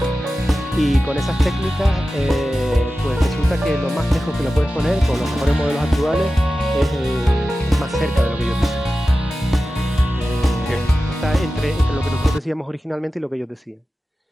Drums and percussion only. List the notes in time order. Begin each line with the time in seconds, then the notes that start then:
0.04 closed hi-hat
0.27 open hi-hat
0.49 kick, snare, closed hi-hat
0.72 open hi-hat
0.94 kick, closed hi-hat
1.18 open hi-hat
1.40 kick, snare, closed hi-hat
1.62 open hi-hat
1.85 kick, closed hi-hat
2.08 open hi-hat
2.30 kick, snare, closed hi-hat
2.52 open hi-hat
2.75 kick, closed hi-hat
2.98 open hi-hat
3.21 kick, snare, closed hi-hat
3.43 kick, open hi-hat
3.66 closed hi-hat
3.89 open hi-hat
4.11 kick, snare, closed hi-hat
4.34 open hi-hat
4.56 kick, closed hi-hat
4.80 open hi-hat
5.02 kick, snare
5.13 snare
5.25 snare
5.36 snare
5.47 kick, crash
5.70 open hi-hat
5.92 kick, snare, closed hi-hat
6.15 open hi-hat
6.37 kick, closed hi-hat
6.60 open hi-hat
6.82 kick, snare, closed hi-hat
7.04 open hi-hat
7.27 kick, closed hi-hat
7.50 open hi-hat
7.72 kick, snare, closed hi-hat
7.95 open hi-hat
8.17 kick, closed hi-hat
8.41 open hi-hat
8.62 kick, snare, closed hi-hat
8.85 open hi-hat
9.08 kick, closed hi-hat
9.31 open hi-hat
9.53 kick, snare, closed hi-hat
9.75 open hi-hat
9.98 kick, closed hi-hat
10.21 open hi-hat
10.44 kick, snare, closed hi-hat
10.66 open hi-hat
10.89 kick, closed hi-hat
11.12 open hi-hat
11.34 kick, snare, closed hi-hat
11.57 open hi-hat
11.79 kick, closed hi-hat
12.03 open hi-hat
12.25 kick, snare, closed hi-hat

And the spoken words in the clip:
Y con esas técnicas, eh, pues resulta que lo más lejos que lo puedes poner, con los mejores modelos actuales, es, eh, es más cerca de lo que ellos dicen. No. Eh. Está entre, entre lo que nosotros decíamos originalmente y lo que ellos decían.